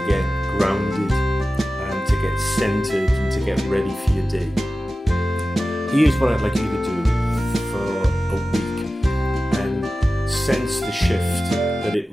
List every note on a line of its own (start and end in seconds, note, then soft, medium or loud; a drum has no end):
0.00 0.10 F4 soft
0.00 0.95 C5 loud
0.09 0.92 C2 medium
0.09 0.59 F3 medium
0.09 0.60 C4 medium
0.09 0.60 F4 medium
0.09 0.61 A4 medium
0.09 kick loud
0.09 snare soft
0.42 snare soft
0.59 0.91 F2 medium
0.59 0.91 C3 medium
0.59 0.91 F3 medium
0.59 0.91 C4 medium
0.59 0.91 F4 medium
0.59 0.89 A4 medium
0.59 snare loud
0.59 hi-hat pedal medium
0.90 1.09 F3 soft
0.90 1.08 C4 soft
0.90 1.10 F4 soft
0.90 1.09 A4 soft
0.90 1.08 A4 medium
0.90 snare soft
1.08 1.91 C2 medium
1.08 1.40 C3 medium
1.08 1.41 G3 medium
1.08 1.41 C4 medium
1.08 1.40 E4 medium
1.08 1.38 G4 medium
1.08 1.42 C5 loud
1.08 kick medium
1.08 snare soft
1.40 1.58 C4 soft
1.40 1.58 E4 soft
1.40 1.59 G4 medium
1.40 1.57 D5 medium
1.40 snare soft
1.57 1.90 C3 medium
1.57 1.90 G3 medium
1.57 1.90 C4 medium
1.57 1.90 E4 medium
1.57 1.88 G4 medium
1.57 1.91 D5 medium
1.57 snare loud
1.57 hi-hat pedal medium
1.89 2.08 C4 soft
1.89 2.09 E4 soft
1.89 2.08 G4 soft
1.89 2.08 C5 medium
1.89 snare soft
2.08 2.91 G1 medium
2.08 2.57 G3 soft
2.08 2.58 C4 medium
2.08 2.58 E4 medium
2.08 2.58 G4 medium
2.08 2.86 C5 loud
2.08 kick loud
2.08 snare soft
2.40 snare soft
2.57 2.89 C3 medium
2.57 2.90 G3 medium
2.57 2.90 C4 medium
2.57 2.89 E4 medium
2.57 2.87 G4 medium
2.57 snare loud
2.57 hi-hat pedal medium
2.88 3.08 C4 soft
2.88 3.08 E4 soft
2.88 3.07 G4 soft
2.88 3.36 E5 medium
2.88 snare soft
3.08 3.90 C2 medium
3.08 3.39 C3 medium
3.08 3.39 G3 medium
3.08 3.40 C4 medium
3.08 3.39 E4 medium
3.08 3.37 G4 medium
3.08 kick medium
3.08 snare soft
3.38 3.57 C4 soft
3.38 3.58 E4 soft
3.38 3.57 G4 soft
3.38 3.57 A#4 medium
3.38 snare soft
3.57 3.88 C3 medium
3.57 3.89 G3 medium
3.57 3.89 C4 medium
3.57 3.89 E4 medium
3.57 3.87 G4 medium
3.57 4.54 C5 medium
3.57 snare loud
3.57 hi-hat pedal medium
3.89 4.07 C4 soft
3.89 4.08 E4 medium
3.89 4.07 G4 medium
3.89 snare soft
4.07 4.89 G1 medium
4.07 4.56 G3 medium
4.07 4.57 C4 medium
4.07 4.58 E4 medium
4.07 4.57 G4 medium
4.07 kick loud
4.07 snare soft
4.39 snare soft
4.57 4.88 C3 medium
4.57 4.88 G3 medium
4.57 4.89 C4 medium
4.57 4.89 E4 medium
4.57 4.87 G4 medium
4.57 4.96 C5 medium
4.57 snare loud
4.57 hi-hat pedal medium
4.88 5.07 C4 soft
4.88 5.08 E4 soft
4.88 5.07 G4 medium
4.88 snare soft
5.06 5.38 F2 medium
5.06 5.89 F2 medium
5.06 5.38 C3 medium
5.06 5.38 F3 medium
5.06 5.39 A3 medium
5.06 5.38 C4 medium
5.06 5.36 F4 medium
5.06 5.54 C5 medium
5.06 kick medium
5.06 snare soft
5.37 5.56 F3 soft
5.37 5.56 A3 soft
5.37 5.57 C4 soft
5.37 5.56 F4 soft
5.37 snare soft
5.56 5.87 F2 medium
5.56 5.88 C3 medium
5.56 5.88 F3 medium
5.56 5.88 A3 medium
5.56 5.88 C4 medium
5.56 5.87 F4 medium
5.56 5.86 D5 medium
5.56 snare loud
5.56 hi-hat pedal medium
5.87 6.05 A3 soft
5.87 6.06 C4 soft
5.87 6.06 F4 soft
5.87 6.06 D5 medium
5.87 snare soft
5.92 6.04 F3 soft
6.05 6.88 C2 medium
6.05 6.55 F3 medium
6.05 6.55 A3 medium
6.05 6.55 C4 medium
6.05 6.56 F4 medium
6.05 6.52 C5 medium
6.05 kick loud
6.05 snare soft
6.37 snare soft
6.55 6.86 F2 medium
6.55 6.86 C3 medium
6.55 6.87 F3 medium
6.55 6.87 A3 medium
6.55 6.86 C4 medium
6.55 6.85 F4 medium
6.55 7.03 A4 medium
6.55 snare loud
6.55 hi-hat pedal medium
6.86 7.05 F3 soft
6.86 7.06 A3 soft
6.86 7.06 C4 soft
6.86 7.05 F4 soft
6.86 snare soft
7.05 7.87 A#1 medium
7.05 7.36 A#2 medium
7.05 7.37 F3 medium
7.05 7.37 A#3 medium
7.05 7.37 D4 medium
7.05 7.36 F4 medium
7.05 7.37 A4 medium
7.05 kick loud
7.05 snare soft
7.36 7.55 A#3 soft
7.36 7.55 D4 soft
7.36 7.55 F4 medium
7.36 8.81 A#4 medium
7.36 snare soft
7.54 7.86 A#2 medium
7.54 7.86 F3 medium
7.54 7.87 A#3 medium
7.54 7.86 D4 medium
7.54 7.85 F4 medium
7.54 snare loud
7.54 hi-hat pedal medium
7.86 8.04 A#3 soft
7.86 8.05 D4 medium
7.86 8.04 F4 medium
7.86 snare soft
8.04 8.86 F1 medium
8.04 8.53 F3 medium
8.04 8.53 A#3 medium
8.04 8.54 D4 medium
8.04 8.54 F4 medium
8.04 kick loud
8.04 snare soft
8.36 snare soft
8.53 8.85 A#2 medium
8.53 8.85 F3 medium
8.53 8.85 A#3 loud
8.53 8.85 D4 medium
8.53 8.83 F4 medium
8.53 snare loud
8.53 hi-hat pedal medium
8.84 9.04 A#3 soft
8.84 9.04 D4 soft
8.84 9.03 F4 medium
8.84 snare soft
9.03 9.85 C2 medium
9.03 9.34 C3 medium
9.03 9.35 G3 medium
9.03 9.35 C4 medium
9.03 9.35 E4 medium
9.03 9.32 G4 medium
9.03 9.55 C5 medium
9.03 kick loud
9.03 snare soft
9.34 9.52 C4 soft
9.34 9.53 E4 soft
9.34 9.53 G4 medium
9.34 snare soft
9.52 9.84 C3 medium
9.52 9.84 G3 medium
9.52 9.84 C4 medium
9.52 9.84 E4 medium
9.52 9.82 G4 medium
9.52 9.66 D5 medium
9.52 snare loud
9.52 hi-hat pedal medium
9.82 10.00 C4 soft
9.82 10.02 E4 medium
9.82 10.02 G4 medium
9.82 10.34 D5 medium
9.82 snare soft
10.01 10.84 G1 medium
10.01 10.50 G3 medium
10.01 10.52 C4 medium
10.01 10.52 E4 medium
10.01 10.52 G4 medium
10.01 kick loud
10.01 snare soft
10.33 10.79 C5 medium
10.33 snare soft
10.51 10.82 C3 medium
10.51 10.83 G3 medium
10.51 10.83 C4 medium
10.51 10.82 E4 medium
10.51 10.80 G4 medium
10.51 snare loud
10.51 hi-hat pedal medium
10.81 11.00 C4 soft
10.81 11.01 E4 soft
10.81 11.01 G4 soft
10.81 11.95 F5 medium
10.81 snare soft
11.00 11.32 F2 medium
11.00 11.84 F2 medium
11.00 11.32 C3 medium
11.00 11.32 F3 medium
11.00 11.32 A3 medium
11.00 11.31 C4 medium
11.00 11.29 F4 medium
11.00 kick medium
11.00 snare soft
11.31 11.50 F3 soft
11.31 11.50 A3 soft
11.31 11.50 C4 soft
11.31 11.50 F4 medium
11.31 snare soft
11.49 11.81 F2 medium
11.49 11.82 C3 medium
11.49 11.82 F3 medium
11.49 11.82 A3 medium
11.49 11.81 C4 medium
11.49 11.80 F4 medium
11.49 11.82 D5 medium
11.49 snare loud
11.49 hi-hat pedal medium
11.81 11.95 F3 soft
11.81 11.95 A3 soft
11.81 11.95 C4 soft
11.81 11.95 F4 medium
11.81 11.95 G5 medium
11.81 snare soft